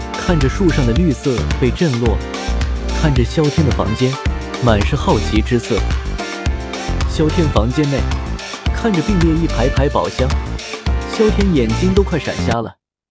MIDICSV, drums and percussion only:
0, 0, Header, 1, 2, 480
1, 0, Start_track
1, 0, Tempo, 550459
1, 1796, Time_signature, 4, 2, 24, 8
1, 10929, End_track
2, 0, Start_track
2, 0, Title_t, "Drums"
2, 4, Note_on_c, 9, 42, 60
2, 91, Note_off_c, 9, 42, 0
2, 120, Note_on_c, 9, 37, 61
2, 121, Note_on_c, 9, 46, 122
2, 122, Note_on_c, 9, 51, 94
2, 207, Note_off_c, 9, 37, 0
2, 208, Note_off_c, 9, 46, 0
2, 209, Note_off_c, 9, 51, 0
2, 240, Note_on_c, 9, 42, 52
2, 327, Note_off_c, 9, 42, 0
2, 359, Note_on_c, 9, 36, 119
2, 360, Note_on_c, 9, 42, 82
2, 362, Note_on_c, 9, 39, 127
2, 365, Note_on_c, 9, 51, 65
2, 446, Note_off_c, 9, 36, 0
2, 447, Note_off_c, 9, 42, 0
2, 449, Note_off_c, 9, 39, 0
2, 452, Note_off_c, 9, 51, 0
2, 482, Note_on_c, 9, 42, 54
2, 569, Note_off_c, 9, 42, 0
2, 600, Note_on_c, 9, 51, 79
2, 602, Note_on_c, 9, 46, 116
2, 687, Note_off_c, 9, 51, 0
2, 690, Note_off_c, 9, 46, 0
2, 721, Note_on_c, 9, 42, 53
2, 808, Note_off_c, 9, 42, 0
2, 835, Note_on_c, 9, 51, 66
2, 837, Note_on_c, 9, 36, 127
2, 841, Note_on_c, 9, 42, 75
2, 922, Note_off_c, 9, 51, 0
2, 925, Note_off_c, 9, 36, 0
2, 929, Note_off_c, 9, 42, 0
2, 966, Note_on_c, 9, 42, 60
2, 1053, Note_off_c, 9, 42, 0
2, 1074, Note_on_c, 9, 46, 99
2, 1083, Note_on_c, 9, 51, 88
2, 1162, Note_off_c, 9, 46, 0
2, 1170, Note_off_c, 9, 51, 0
2, 1199, Note_on_c, 9, 42, 57
2, 1202, Note_on_c, 9, 37, 77
2, 1286, Note_off_c, 9, 42, 0
2, 1289, Note_off_c, 9, 37, 0
2, 1314, Note_on_c, 9, 36, 127
2, 1315, Note_on_c, 9, 42, 71
2, 1320, Note_on_c, 9, 39, 127
2, 1401, Note_off_c, 9, 36, 0
2, 1402, Note_off_c, 9, 42, 0
2, 1407, Note_off_c, 9, 39, 0
2, 1441, Note_on_c, 9, 42, 59
2, 1529, Note_off_c, 9, 42, 0
2, 1558, Note_on_c, 9, 46, 105
2, 1561, Note_on_c, 9, 51, 82
2, 1645, Note_off_c, 9, 46, 0
2, 1648, Note_off_c, 9, 51, 0
2, 1685, Note_on_c, 9, 42, 59
2, 1687, Note_on_c, 9, 37, 62
2, 1773, Note_off_c, 9, 42, 0
2, 1775, Note_off_c, 9, 37, 0
2, 1796, Note_on_c, 9, 36, 127
2, 1799, Note_on_c, 9, 42, 78
2, 1802, Note_on_c, 9, 51, 67
2, 1884, Note_off_c, 9, 36, 0
2, 1886, Note_off_c, 9, 42, 0
2, 1889, Note_off_c, 9, 51, 0
2, 1925, Note_on_c, 9, 42, 52
2, 2012, Note_off_c, 9, 42, 0
2, 2039, Note_on_c, 9, 51, 84
2, 2041, Note_on_c, 9, 37, 63
2, 2047, Note_on_c, 9, 46, 113
2, 2126, Note_off_c, 9, 51, 0
2, 2128, Note_off_c, 9, 37, 0
2, 2134, Note_off_c, 9, 46, 0
2, 2173, Note_on_c, 9, 42, 50
2, 2260, Note_off_c, 9, 42, 0
2, 2276, Note_on_c, 9, 42, 75
2, 2278, Note_on_c, 9, 51, 66
2, 2280, Note_on_c, 9, 36, 125
2, 2284, Note_on_c, 9, 39, 127
2, 2363, Note_off_c, 9, 42, 0
2, 2365, Note_off_c, 9, 51, 0
2, 2367, Note_off_c, 9, 36, 0
2, 2371, Note_off_c, 9, 39, 0
2, 2405, Note_on_c, 9, 42, 49
2, 2492, Note_off_c, 9, 42, 0
2, 2517, Note_on_c, 9, 46, 106
2, 2521, Note_on_c, 9, 51, 85
2, 2604, Note_off_c, 9, 46, 0
2, 2608, Note_off_c, 9, 51, 0
2, 2639, Note_on_c, 9, 42, 52
2, 2726, Note_off_c, 9, 42, 0
2, 2757, Note_on_c, 9, 36, 118
2, 2764, Note_on_c, 9, 51, 66
2, 2766, Note_on_c, 9, 42, 82
2, 2844, Note_off_c, 9, 36, 0
2, 2851, Note_off_c, 9, 51, 0
2, 2853, Note_off_c, 9, 42, 0
2, 2882, Note_on_c, 9, 42, 54
2, 2969, Note_off_c, 9, 42, 0
2, 2999, Note_on_c, 9, 46, 120
2, 3006, Note_on_c, 9, 51, 88
2, 3086, Note_off_c, 9, 46, 0
2, 3093, Note_off_c, 9, 51, 0
2, 3124, Note_on_c, 9, 42, 58
2, 3212, Note_off_c, 9, 42, 0
2, 3239, Note_on_c, 9, 36, 110
2, 3242, Note_on_c, 9, 42, 76
2, 3243, Note_on_c, 9, 39, 116
2, 3326, Note_off_c, 9, 36, 0
2, 3329, Note_off_c, 9, 42, 0
2, 3330, Note_off_c, 9, 39, 0
2, 3365, Note_on_c, 9, 42, 60
2, 3453, Note_off_c, 9, 42, 0
2, 3479, Note_on_c, 9, 46, 113
2, 3481, Note_on_c, 9, 51, 85
2, 3566, Note_off_c, 9, 46, 0
2, 3568, Note_off_c, 9, 51, 0
2, 3602, Note_on_c, 9, 37, 63
2, 3613, Note_on_c, 9, 42, 50
2, 3689, Note_off_c, 9, 37, 0
2, 3700, Note_off_c, 9, 42, 0
2, 3711, Note_on_c, 9, 36, 127
2, 3721, Note_on_c, 9, 42, 79
2, 3726, Note_on_c, 9, 51, 73
2, 3799, Note_off_c, 9, 36, 0
2, 3808, Note_off_c, 9, 42, 0
2, 3813, Note_off_c, 9, 51, 0
2, 3848, Note_on_c, 9, 42, 58
2, 3936, Note_off_c, 9, 42, 0
2, 3957, Note_on_c, 9, 51, 84
2, 3958, Note_on_c, 9, 46, 101
2, 3960, Note_on_c, 9, 37, 66
2, 4045, Note_off_c, 9, 46, 0
2, 4045, Note_off_c, 9, 51, 0
2, 4047, Note_off_c, 9, 37, 0
2, 4080, Note_on_c, 9, 42, 56
2, 4167, Note_off_c, 9, 42, 0
2, 4196, Note_on_c, 9, 42, 81
2, 4200, Note_on_c, 9, 39, 123
2, 4201, Note_on_c, 9, 51, 70
2, 4205, Note_on_c, 9, 36, 123
2, 4283, Note_off_c, 9, 42, 0
2, 4287, Note_off_c, 9, 39, 0
2, 4288, Note_off_c, 9, 51, 0
2, 4293, Note_off_c, 9, 36, 0
2, 4326, Note_on_c, 9, 42, 52
2, 4413, Note_off_c, 9, 42, 0
2, 4438, Note_on_c, 9, 46, 120
2, 4449, Note_on_c, 9, 51, 95
2, 4525, Note_off_c, 9, 46, 0
2, 4536, Note_off_c, 9, 51, 0
2, 4560, Note_on_c, 9, 42, 57
2, 4647, Note_off_c, 9, 42, 0
2, 4674, Note_on_c, 9, 36, 116
2, 4674, Note_on_c, 9, 42, 80
2, 4674, Note_on_c, 9, 51, 68
2, 4761, Note_off_c, 9, 36, 0
2, 4761, Note_off_c, 9, 42, 0
2, 4761, Note_off_c, 9, 51, 0
2, 4800, Note_on_c, 9, 42, 52
2, 4887, Note_off_c, 9, 42, 0
2, 4910, Note_on_c, 9, 46, 115
2, 4924, Note_on_c, 9, 51, 85
2, 4998, Note_off_c, 9, 46, 0
2, 5011, Note_off_c, 9, 51, 0
2, 5035, Note_on_c, 9, 37, 87
2, 5043, Note_on_c, 9, 42, 59
2, 5122, Note_off_c, 9, 37, 0
2, 5130, Note_off_c, 9, 42, 0
2, 5149, Note_on_c, 9, 36, 116
2, 5154, Note_on_c, 9, 42, 81
2, 5155, Note_on_c, 9, 51, 64
2, 5164, Note_on_c, 9, 39, 120
2, 5237, Note_off_c, 9, 36, 0
2, 5241, Note_off_c, 9, 42, 0
2, 5242, Note_off_c, 9, 51, 0
2, 5251, Note_off_c, 9, 39, 0
2, 5279, Note_on_c, 9, 42, 53
2, 5366, Note_off_c, 9, 42, 0
2, 5393, Note_on_c, 9, 46, 117
2, 5402, Note_on_c, 9, 51, 87
2, 5480, Note_off_c, 9, 46, 0
2, 5489, Note_off_c, 9, 51, 0
2, 5513, Note_on_c, 9, 42, 52
2, 5515, Note_on_c, 9, 37, 57
2, 5601, Note_off_c, 9, 42, 0
2, 5602, Note_off_c, 9, 37, 0
2, 5632, Note_on_c, 9, 42, 72
2, 5633, Note_on_c, 9, 36, 127
2, 5637, Note_on_c, 9, 51, 79
2, 5719, Note_off_c, 9, 42, 0
2, 5720, Note_off_c, 9, 36, 0
2, 5724, Note_off_c, 9, 51, 0
2, 5757, Note_on_c, 9, 42, 54
2, 5844, Note_off_c, 9, 42, 0
2, 5872, Note_on_c, 9, 37, 67
2, 5874, Note_on_c, 9, 46, 107
2, 5875, Note_on_c, 9, 51, 82
2, 5959, Note_off_c, 9, 37, 0
2, 5962, Note_off_c, 9, 46, 0
2, 5962, Note_off_c, 9, 51, 0
2, 5999, Note_on_c, 9, 42, 49
2, 6087, Note_off_c, 9, 42, 0
2, 6110, Note_on_c, 9, 42, 76
2, 6114, Note_on_c, 9, 39, 115
2, 6114, Note_on_c, 9, 51, 66
2, 6117, Note_on_c, 9, 36, 116
2, 6197, Note_off_c, 9, 42, 0
2, 6202, Note_off_c, 9, 39, 0
2, 6202, Note_off_c, 9, 51, 0
2, 6204, Note_off_c, 9, 36, 0
2, 6241, Note_on_c, 9, 42, 51
2, 6328, Note_off_c, 9, 42, 0
2, 6359, Note_on_c, 9, 46, 117
2, 6359, Note_on_c, 9, 51, 86
2, 6446, Note_off_c, 9, 51, 0
2, 6447, Note_off_c, 9, 46, 0
2, 6484, Note_on_c, 9, 42, 54
2, 6571, Note_off_c, 9, 42, 0
2, 6593, Note_on_c, 9, 42, 79
2, 6595, Note_on_c, 9, 51, 65
2, 6598, Note_on_c, 9, 36, 118
2, 6680, Note_off_c, 9, 42, 0
2, 6682, Note_off_c, 9, 51, 0
2, 6685, Note_off_c, 9, 36, 0
2, 6717, Note_on_c, 9, 42, 54
2, 6804, Note_off_c, 9, 42, 0
2, 6831, Note_on_c, 9, 46, 102
2, 6833, Note_on_c, 9, 51, 96
2, 6918, Note_off_c, 9, 46, 0
2, 6920, Note_off_c, 9, 51, 0
2, 6962, Note_on_c, 9, 42, 60
2, 7049, Note_off_c, 9, 42, 0
2, 7078, Note_on_c, 9, 36, 118
2, 7080, Note_on_c, 9, 39, 118
2, 7080, Note_on_c, 9, 42, 68
2, 7165, Note_off_c, 9, 36, 0
2, 7167, Note_off_c, 9, 39, 0
2, 7167, Note_off_c, 9, 42, 0
2, 7204, Note_on_c, 9, 42, 61
2, 7291, Note_off_c, 9, 42, 0
2, 7315, Note_on_c, 9, 51, 97
2, 7320, Note_on_c, 9, 46, 108
2, 7402, Note_off_c, 9, 51, 0
2, 7407, Note_off_c, 9, 46, 0
2, 7442, Note_on_c, 9, 37, 57
2, 7443, Note_on_c, 9, 42, 51
2, 7529, Note_off_c, 9, 37, 0
2, 7530, Note_off_c, 9, 42, 0
2, 7553, Note_on_c, 9, 36, 117
2, 7555, Note_on_c, 9, 42, 80
2, 7555, Note_on_c, 9, 51, 71
2, 7640, Note_off_c, 9, 36, 0
2, 7642, Note_off_c, 9, 42, 0
2, 7642, Note_off_c, 9, 51, 0
2, 7681, Note_on_c, 9, 42, 55
2, 7768, Note_off_c, 9, 42, 0
2, 7795, Note_on_c, 9, 51, 94
2, 7797, Note_on_c, 9, 37, 71
2, 7803, Note_on_c, 9, 46, 109
2, 7882, Note_off_c, 9, 51, 0
2, 7884, Note_off_c, 9, 37, 0
2, 7891, Note_off_c, 9, 46, 0
2, 7926, Note_on_c, 9, 42, 55
2, 8013, Note_off_c, 9, 42, 0
2, 8035, Note_on_c, 9, 39, 108
2, 8036, Note_on_c, 9, 42, 73
2, 8036, Note_on_c, 9, 51, 73
2, 8041, Note_on_c, 9, 36, 125
2, 8122, Note_off_c, 9, 39, 0
2, 8123, Note_off_c, 9, 51, 0
2, 8124, Note_off_c, 9, 42, 0
2, 8128, Note_off_c, 9, 36, 0
2, 8163, Note_on_c, 9, 42, 56
2, 8250, Note_off_c, 9, 42, 0
2, 8274, Note_on_c, 9, 46, 98
2, 8281, Note_on_c, 9, 51, 83
2, 8361, Note_off_c, 9, 46, 0
2, 8368, Note_off_c, 9, 51, 0
2, 8396, Note_on_c, 9, 42, 51
2, 8483, Note_off_c, 9, 42, 0
2, 8514, Note_on_c, 9, 42, 77
2, 8519, Note_on_c, 9, 51, 74
2, 8521, Note_on_c, 9, 36, 127
2, 8601, Note_off_c, 9, 42, 0
2, 8606, Note_off_c, 9, 51, 0
2, 8608, Note_off_c, 9, 36, 0
2, 8638, Note_on_c, 9, 42, 55
2, 8725, Note_off_c, 9, 42, 0
2, 8759, Note_on_c, 9, 51, 88
2, 8760, Note_on_c, 9, 46, 98
2, 8846, Note_off_c, 9, 51, 0
2, 8847, Note_off_c, 9, 46, 0
2, 8880, Note_on_c, 9, 42, 56
2, 8884, Note_on_c, 9, 37, 93
2, 8967, Note_off_c, 9, 42, 0
2, 8971, Note_off_c, 9, 37, 0
2, 8987, Note_on_c, 9, 39, 122
2, 8996, Note_on_c, 9, 42, 75
2, 8998, Note_on_c, 9, 36, 115
2, 9075, Note_off_c, 9, 39, 0
2, 9083, Note_off_c, 9, 42, 0
2, 9085, Note_off_c, 9, 36, 0
2, 9120, Note_on_c, 9, 42, 55
2, 9208, Note_off_c, 9, 42, 0
2, 9232, Note_on_c, 9, 46, 114
2, 9234, Note_on_c, 9, 51, 93
2, 9319, Note_off_c, 9, 46, 0
2, 9322, Note_off_c, 9, 51, 0
2, 9359, Note_on_c, 9, 42, 57
2, 9360, Note_on_c, 9, 37, 66
2, 9446, Note_off_c, 9, 42, 0
2, 9447, Note_off_c, 9, 37, 0
2, 9473, Note_on_c, 9, 36, 109
2, 9475, Note_on_c, 9, 42, 81
2, 9477, Note_on_c, 9, 51, 68
2, 9561, Note_off_c, 9, 36, 0
2, 9562, Note_off_c, 9, 42, 0
2, 9564, Note_off_c, 9, 51, 0
2, 9603, Note_on_c, 9, 42, 58
2, 9690, Note_off_c, 9, 42, 0
2, 9708, Note_on_c, 9, 37, 70
2, 9716, Note_on_c, 9, 46, 106
2, 9723, Note_on_c, 9, 51, 82
2, 9795, Note_off_c, 9, 37, 0
2, 9803, Note_off_c, 9, 46, 0
2, 9810, Note_off_c, 9, 51, 0
2, 9841, Note_on_c, 9, 42, 55
2, 9928, Note_off_c, 9, 42, 0
2, 9948, Note_on_c, 9, 51, 65
2, 9949, Note_on_c, 9, 36, 116
2, 9951, Note_on_c, 9, 39, 107
2, 9955, Note_on_c, 9, 42, 73
2, 10035, Note_off_c, 9, 51, 0
2, 10036, Note_off_c, 9, 36, 0
2, 10038, Note_off_c, 9, 39, 0
2, 10043, Note_off_c, 9, 42, 0
2, 10077, Note_on_c, 9, 42, 54
2, 10164, Note_off_c, 9, 42, 0
2, 10196, Note_on_c, 9, 46, 106
2, 10197, Note_on_c, 9, 51, 82
2, 10283, Note_off_c, 9, 46, 0
2, 10285, Note_off_c, 9, 51, 0
2, 10321, Note_on_c, 9, 42, 56
2, 10408, Note_off_c, 9, 42, 0
2, 10434, Note_on_c, 9, 36, 117
2, 10434, Note_on_c, 9, 42, 88
2, 10435, Note_on_c, 9, 51, 70
2, 10521, Note_off_c, 9, 36, 0
2, 10522, Note_off_c, 9, 42, 0
2, 10522, Note_off_c, 9, 51, 0
2, 10562, Note_on_c, 9, 42, 57
2, 10649, Note_off_c, 9, 42, 0
2, 10678, Note_on_c, 9, 46, 107
2, 10681, Note_on_c, 9, 51, 95
2, 10766, Note_off_c, 9, 46, 0
2, 10768, Note_off_c, 9, 51, 0
2, 10804, Note_on_c, 9, 42, 58
2, 10891, Note_off_c, 9, 42, 0
2, 10929, End_track
0, 0, End_of_file